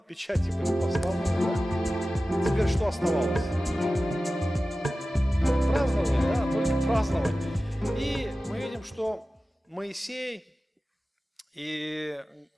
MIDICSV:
0, 0, Header, 1, 5, 480
1, 0, Start_track
1, 0, Tempo, 600000
1, 282, Time_signature, 4, 2, 24, 8
1, 9410, End_track
2, 0, Start_track
2, 0, Title_t, "Nylon-string guitar"
2, 0, Program_c, 0, 24
2, 496, Note_on_c, 0, 53, 71
2, 513, Note_on_c, 0, 57, 61
2, 531, Note_on_c, 0, 64, 62
2, 547, Note_on_c, 0, 67, 79
2, 1083, Note_off_c, 0, 53, 0
2, 1092, Note_off_c, 0, 57, 0
2, 1098, Note_on_c, 0, 53, 83
2, 1101, Note_off_c, 0, 64, 0
2, 1109, Note_off_c, 0, 67, 0
2, 1114, Note_on_c, 0, 57, 82
2, 1131, Note_on_c, 0, 64, 75
2, 1147, Note_on_c, 0, 69, 101
2, 1802, Note_off_c, 0, 53, 0
2, 1811, Note_off_c, 0, 57, 0
2, 1819, Note_off_c, 0, 64, 0
2, 1827, Note_off_c, 0, 69, 0
2, 1833, Note_on_c, 0, 53, 64
2, 1842, Note_on_c, 0, 57, 64
2, 1850, Note_on_c, 0, 64, 66
2, 1859, Note_on_c, 0, 67, 74
2, 2182, Note_off_c, 0, 53, 0
2, 2186, Note_off_c, 0, 57, 0
2, 2190, Note_off_c, 0, 64, 0
2, 2195, Note_off_c, 0, 67, 0
2, 2412, Note_on_c, 0, 53, 88
2, 2430, Note_on_c, 0, 62, 82
2, 2447, Note_on_c, 0, 63, 82
2, 2464, Note_on_c, 0, 67, 95
2, 3001, Note_off_c, 0, 53, 0
2, 3010, Note_off_c, 0, 62, 0
2, 3019, Note_off_c, 0, 63, 0
2, 3022, Note_on_c, 0, 53, 74
2, 3027, Note_off_c, 0, 67, 0
2, 3039, Note_on_c, 0, 62, 70
2, 3055, Note_on_c, 0, 63, 68
2, 3073, Note_on_c, 0, 67, 76
2, 3857, Note_off_c, 0, 53, 0
2, 3865, Note_off_c, 0, 62, 0
2, 3873, Note_off_c, 0, 63, 0
2, 3882, Note_off_c, 0, 67, 0
2, 4331, Note_on_c, 0, 52, 69
2, 4347, Note_on_c, 0, 60, 68
2, 4366, Note_on_c, 0, 62, 68
2, 4381, Note_on_c, 0, 71, 82
2, 4921, Note_off_c, 0, 52, 0
2, 4929, Note_off_c, 0, 60, 0
2, 4932, Note_on_c, 0, 52, 87
2, 4938, Note_off_c, 0, 62, 0
2, 4946, Note_off_c, 0, 71, 0
2, 4949, Note_on_c, 0, 60, 88
2, 4967, Note_on_c, 0, 62, 83
2, 4983, Note_on_c, 0, 72, 94
2, 5639, Note_off_c, 0, 52, 0
2, 5648, Note_off_c, 0, 60, 0
2, 5657, Note_off_c, 0, 62, 0
2, 5665, Note_off_c, 0, 72, 0
2, 5666, Note_on_c, 0, 52, 69
2, 5675, Note_on_c, 0, 60, 66
2, 5685, Note_on_c, 0, 62, 64
2, 5692, Note_on_c, 0, 71, 80
2, 6018, Note_off_c, 0, 52, 0
2, 6023, Note_off_c, 0, 60, 0
2, 6028, Note_off_c, 0, 62, 0
2, 6032, Note_off_c, 0, 71, 0
2, 6252, Note_on_c, 0, 56, 90
2, 6267, Note_on_c, 0, 60, 86
2, 6285, Note_on_c, 0, 67, 86
2, 6299, Note_on_c, 0, 70, 99
2, 6841, Note_off_c, 0, 56, 0
2, 6849, Note_off_c, 0, 60, 0
2, 6856, Note_on_c, 0, 56, 77
2, 6858, Note_off_c, 0, 67, 0
2, 6865, Note_off_c, 0, 70, 0
2, 6871, Note_on_c, 0, 60, 72
2, 6889, Note_on_c, 0, 67, 66
2, 6904, Note_on_c, 0, 70, 85
2, 7933, Note_off_c, 0, 56, 0
2, 7941, Note_off_c, 0, 60, 0
2, 7950, Note_off_c, 0, 67, 0
2, 7958, Note_off_c, 0, 70, 0
2, 9410, End_track
3, 0, Start_track
3, 0, Title_t, "String section"
3, 0, Program_c, 1, 48
3, 281, Note_on_c, 1, 64, 64
3, 284, Note_on_c, 1, 67, 83
3, 285, Note_on_c, 1, 53, 73
3, 287, Note_on_c, 1, 57, 63
3, 2182, Note_off_c, 1, 64, 0
3, 2184, Note_off_c, 1, 53, 0
3, 2184, Note_off_c, 1, 67, 0
3, 2185, Note_off_c, 1, 57, 0
3, 2198, Note_on_c, 1, 55, 63
3, 2200, Note_on_c, 1, 51, 70
3, 2200, Note_on_c, 1, 74, 67
3, 2202, Note_on_c, 1, 65, 85
3, 3863, Note_off_c, 1, 55, 0
3, 3864, Note_off_c, 1, 51, 0
3, 3866, Note_off_c, 1, 65, 0
3, 3892, Note_on_c, 1, 64, 81
3, 3893, Note_on_c, 1, 48, 74
3, 6009, Note_off_c, 1, 74, 0
3, 6026, Note_off_c, 1, 64, 0
3, 6050, Note_on_c, 1, 67, 85
3, 6057, Note_on_c, 1, 56, 68
3, 6057, Note_on_c, 1, 58, 67
3, 7936, Note_off_c, 1, 48, 0
3, 7947, Note_off_c, 1, 67, 0
3, 7950, Note_off_c, 1, 56, 0
3, 7950, Note_off_c, 1, 58, 0
3, 9410, End_track
4, 0, Start_track
4, 0, Title_t, "Upright bass"
4, 0, Program_c, 2, 32
4, 284, Note_on_c, 2, 41, 82
4, 957, Note_off_c, 2, 41, 0
4, 1003, Note_on_c, 2, 41, 78
4, 1096, Note_off_c, 2, 41, 0
4, 1484, Note_on_c, 2, 41, 73
4, 1917, Note_off_c, 2, 41, 0
4, 1970, Note_on_c, 2, 36, 87
4, 2149, Note_off_c, 2, 36, 0
4, 2206, Note_on_c, 2, 39, 88
4, 2878, Note_off_c, 2, 39, 0
4, 2929, Note_on_c, 2, 39, 78
4, 3019, Note_off_c, 2, 39, 0
4, 4121, Note_on_c, 2, 36, 86
4, 4796, Note_off_c, 2, 36, 0
4, 4847, Note_on_c, 2, 36, 82
4, 4938, Note_off_c, 2, 36, 0
4, 5323, Note_on_c, 2, 36, 79
4, 5757, Note_off_c, 2, 36, 0
4, 5803, Note_on_c, 2, 31, 87
4, 5985, Note_off_c, 2, 31, 0
4, 6042, Note_on_c, 2, 32, 97
4, 6716, Note_off_c, 2, 32, 0
4, 6755, Note_on_c, 2, 32, 86
4, 6852, Note_off_c, 2, 32, 0
4, 7243, Note_on_c, 2, 39, 87
4, 7917, Note_off_c, 2, 39, 0
4, 9410, End_track
5, 0, Start_track
5, 0, Title_t, "Drums"
5, 283, Note_on_c, 9, 82, 39
5, 284, Note_on_c, 9, 36, 96
5, 363, Note_off_c, 9, 82, 0
5, 364, Note_off_c, 9, 36, 0
5, 409, Note_on_c, 9, 82, 22
5, 489, Note_off_c, 9, 82, 0
5, 526, Note_on_c, 9, 82, 72
5, 606, Note_off_c, 9, 82, 0
5, 645, Note_on_c, 9, 45, 75
5, 647, Note_on_c, 9, 82, 29
5, 725, Note_off_c, 9, 45, 0
5, 727, Note_off_c, 9, 82, 0
5, 760, Note_on_c, 9, 63, 89
5, 761, Note_on_c, 9, 37, 71
5, 763, Note_on_c, 9, 36, 95
5, 763, Note_on_c, 9, 82, 35
5, 840, Note_off_c, 9, 63, 0
5, 841, Note_off_c, 9, 37, 0
5, 843, Note_off_c, 9, 36, 0
5, 843, Note_off_c, 9, 82, 0
5, 885, Note_on_c, 9, 82, 21
5, 965, Note_off_c, 9, 82, 0
5, 1004, Note_on_c, 9, 82, 74
5, 1084, Note_off_c, 9, 82, 0
5, 1126, Note_on_c, 9, 82, 31
5, 1206, Note_off_c, 9, 82, 0
5, 1242, Note_on_c, 9, 36, 98
5, 1243, Note_on_c, 9, 82, 39
5, 1322, Note_off_c, 9, 36, 0
5, 1323, Note_off_c, 9, 82, 0
5, 1366, Note_on_c, 9, 45, 68
5, 1368, Note_on_c, 9, 82, 20
5, 1369, Note_on_c, 9, 63, 59
5, 1446, Note_off_c, 9, 45, 0
5, 1448, Note_off_c, 9, 82, 0
5, 1449, Note_off_c, 9, 63, 0
5, 1485, Note_on_c, 9, 82, 69
5, 1565, Note_off_c, 9, 82, 0
5, 1611, Note_on_c, 9, 82, 35
5, 1691, Note_off_c, 9, 82, 0
5, 1722, Note_on_c, 9, 36, 101
5, 1727, Note_on_c, 9, 82, 41
5, 1802, Note_off_c, 9, 36, 0
5, 1807, Note_off_c, 9, 82, 0
5, 1853, Note_on_c, 9, 82, 20
5, 1933, Note_off_c, 9, 82, 0
5, 1959, Note_on_c, 9, 64, 81
5, 1968, Note_on_c, 9, 37, 73
5, 1970, Note_on_c, 9, 82, 70
5, 1972, Note_on_c, 9, 63, 92
5, 2039, Note_off_c, 9, 64, 0
5, 2048, Note_off_c, 9, 37, 0
5, 2050, Note_off_c, 9, 82, 0
5, 2052, Note_off_c, 9, 63, 0
5, 2089, Note_on_c, 9, 45, 76
5, 2091, Note_on_c, 9, 82, 33
5, 2169, Note_off_c, 9, 45, 0
5, 2171, Note_off_c, 9, 82, 0
5, 2202, Note_on_c, 9, 36, 103
5, 2211, Note_on_c, 9, 82, 42
5, 2282, Note_off_c, 9, 36, 0
5, 2291, Note_off_c, 9, 82, 0
5, 2334, Note_on_c, 9, 82, 22
5, 2414, Note_off_c, 9, 82, 0
5, 2448, Note_on_c, 9, 82, 79
5, 2528, Note_off_c, 9, 82, 0
5, 2573, Note_on_c, 9, 82, 31
5, 2653, Note_off_c, 9, 82, 0
5, 2680, Note_on_c, 9, 63, 86
5, 2682, Note_on_c, 9, 36, 98
5, 2686, Note_on_c, 9, 37, 71
5, 2688, Note_on_c, 9, 82, 40
5, 2760, Note_off_c, 9, 63, 0
5, 2762, Note_off_c, 9, 36, 0
5, 2766, Note_off_c, 9, 37, 0
5, 2768, Note_off_c, 9, 82, 0
5, 2811, Note_on_c, 9, 45, 78
5, 2814, Note_on_c, 9, 82, 22
5, 2891, Note_off_c, 9, 45, 0
5, 2894, Note_off_c, 9, 82, 0
5, 2924, Note_on_c, 9, 82, 80
5, 3004, Note_off_c, 9, 82, 0
5, 3049, Note_on_c, 9, 82, 33
5, 3129, Note_off_c, 9, 82, 0
5, 3162, Note_on_c, 9, 36, 100
5, 3165, Note_on_c, 9, 82, 44
5, 3242, Note_off_c, 9, 36, 0
5, 3245, Note_off_c, 9, 82, 0
5, 3286, Note_on_c, 9, 63, 69
5, 3289, Note_on_c, 9, 82, 20
5, 3366, Note_off_c, 9, 63, 0
5, 3369, Note_off_c, 9, 82, 0
5, 3402, Note_on_c, 9, 82, 78
5, 3482, Note_off_c, 9, 82, 0
5, 3530, Note_on_c, 9, 45, 77
5, 3532, Note_on_c, 9, 82, 35
5, 3610, Note_off_c, 9, 45, 0
5, 3612, Note_off_c, 9, 82, 0
5, 3642, Note_on_c, 9, 82, 42
5, 3643, Note_on_c, 9, 36, 109
5, 3722, Note_off_c, 9, 82, 0
5, 3723, Note_off_c, 9, 36, 0
5, 3766, Note_on_c, 9, 82, 22
5, 3846, Note_off_c, 9, 82, 0
5, 3879, Note_on_c, 9, 37, 71
5, 3879, Note_on_c, 9, 63, 101
5, 3881, Note_on_c, 9, 82, 72
5, 3959, Note_off_c, 9, 37, 0
5, 3959, Note_off_c, 9, 63, 0
5, 3961, Note_off_c, 9, 82, 0
5, 4005, Note_on_c, 9, 82, 34
5, 4085, Note_off_c, 9, 82, 0
5, 4122, Note_on_c, 9, 36, 102
5, 4125, Note_on_c, 9, 82, 42
5, 4202, Note_off_c, 9, 36, 0
5, 4205, Note_off_c, 9, 82, 0
5, 4250, Note_on_c, 9, 45, 72
5, 4253, Note_on_c, 9, 82, 23
5, 4330, Note_off_c, 9, 45, 0
5, 4333, Note_off_c, 9, 82, 0
5, 4366, Note_on_c, 9, 82, 76
5, 4446, Note_off_c, 9, 82, 0
5, 4491, Note_on_c, 9, 82, 33
5, 4571, Note_off_c, 9, 82, 0
5, 4600, Note_on_c, 9, 36, 105
5, 4600, Note_on_c, 9, 63, 86
5, 4605, Note_on_c, 9, 37, 70
5, 4607, Note_on_c, 9, 82, 40
5, 4680, Note_off_c, 9, 36, 0
5, 4680, Note_off_c, 9, 63, 0
5, 4685, Note_off_c, 9, 37, 0
5, 4687, Note_off_c, 9, 82, 0
5, 4731, Note_on_c, 9, 82, 24
5, 4811, Note_off_c, 9, 82, 0
5, 4843, Note_on_c, 9, 82, 80
5, 4923, Note_off_c, 9, 82, 0
5, 4964, Note_on_c, 9, 45, 72
5, 4966, Note_on_c, 9, 82, 37
5, 5044, Note_off_c, 9, 45, 0
5, 5046, Note_off_c, 9, 82, 0
5, 5080, Note_on_c, 9, 36, 104
5, 5080, Note_on_c, 9, 82, 45
5, 5160, Note_off_c, 9, 36, 0
5, 5160, Note_off_c, 9, 82, 0
5, 5207, Note_on_c, 9, 82, 21
5, 5210, Note_on_c, 9, 63, 65
5, 5287, Note_off_c, 9, 82, 0
5, 5290, Note_off_c, 9, 63, 0
5, 5320, Note_on_c, 9, 82, 78
5, 5400, Note_off_c, 9, 82, 0
5, 5447, Note_on_c, 9, 82, 35
5, 5527, Note_off_c, 9, 82, 0
5, 5560, Note_on_c, 9, 36, 107
5, 5564, Note_on_c, 9, 82, 42
5, 5640, Note_off_c, 9, 36, 0
5, 5644, Note_off_c, 9, 82, 0
5, 5686, Note_on_c, 9, 45, 70
5, 5689, Note_on_c, 9, 82, 22
5, 5766, Note_off_c, 9, 45, 0
5, 5769, Note_off_c, 9, 82, 0
5, 5800, Note_on_c, 9, 37, 73
5, 5802, Note_on_c, 9, 63, 84
5, 5802, Note_on_c, 9, 82, 82
5, 5806, Note_on_c, 9, 64, 78
5, 5880, Note_off_c, 9, 37, 0
5, 5882, Note_off_c, 9, 63, 0
5, 5882, Note_off_c, 9, 82, 0
5, 5886, Note_off_c, 9, 64, 0
5, 5928, Note_on_c, 9, 82, 35
5, 6008, Note_off_c, 9, 82, 0
5, 6039, Note_on_c, 9, 36, 94
5, 6045, Note_on_c, 9, 82, 43
5, 6119, Note_off_c, 9, 36, 0
5, 6125, Note_off_c, 9, 82, 0
5, 6171, Note_on_c, 9, 82, 23
5, 6251, Note_off_c, 9, 82, 0
5, 6283, Note_on_c, 9, 82, 74
5, 6363, Note_off_c, 9, 82, 0
5, 6407, Note_on_c, 9, 45, 69
5, 6409, Note_on_c, 9, 82, 31
5, 6487, Note_off_c, 9, 45, 0
5, 6489, Note_off_c, 9, 82, 0
5, 6519, Note_on_c, 9, 36, 101
5, 6520, Note_on_c, 9, 37, 68
5, 6522, Note_on_c, 9, 82, 43
5, 6530, Note_on_c, 9, 63, 98
5, 6599, Note_off_c, 9, 36, 0
5, 6600, Note_off_c, 9, 37, 0
5, 6602, Note_off_c, 9, 82, 0
5, 6610, Note_off_c, 9, 63, 0
5, 6648, Note_on_c, 9, 82, 25
5, 6728, Note_off_c, 9, 82, 0
5, 6758, Note_on_c, 9, 82, 79
5, 6838, Note_off_c, 9, 82, 0
5, 6884, Note_on_c, 9, 82, 33
5, 6964, Note_off_c, 9, 82, 0
5, 6999, Note_on_c, 9, 36, 108
5, 7000, Note_on_c, 9, 82, 44
5, 7079, Note_off_c, 9, 36, 0
5, 7080, Note_off_c, 9, 82, 0
5, 7122, Note_on_c, 9, 45, 73
5, 7124, Note_on_c, 9, 82, 20
5, 7129, Note_on_c, 9, 64, 85
5, 7131, Note_on_c, 9, 63, 73
5, 7202, Note_off_c, 9, 45, 0
5, 7204, Note_off_c, 9, 82, 0
5, 7209, Note_off_c, 9, 64, 0
5, 7211, Note_off_c, 9, 63, 0
5, 7241, Note_on_c, 9, 82, 78
5, 7321, Note_off_c, 9, 82, 0
5, 7366, Note_on_c, 9, 82, 34
5, 7446, Note_off_c, 9, 82, 0
5, 7479, Note_on_c, 9, 36, 110
5, 7481, Note_on_c, 9, 82, 41
5, 7559, Note_off_c, 9, 36, 0
5, 7561, Note_off_c, 9, 82, 0
5, 7605, Note_on_c, 9, 82, 22
5, 7685, Note_off_c, 9, 82, 0
5, 7717, Note_on_c, 9, 37, 73
5, 7718, Note_on_c, 9, 63, 92
5, 7719, Note_on_c, 9, 82, 76
5, 7797, Note_off_c, 9, 37, 0
5, 7798, Note_off_c, 9, 63, 0
5, 7799, Note_off_c, 9, 82, 0
5, 7841, Note_on_c, 9, 45, 73
5, 7843, Note_on_c, 9, 82, 36
5, 7921, Note_off_c, 9, 45, 0
5, 7923, Note_off_c, 9, 82, 0
5, 9410, End_track
0, 0, End_of_file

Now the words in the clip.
печати были поставлены, да. Теперь что оставалось? Праздновать, да, только праздновать. И мы видим, что Моисей и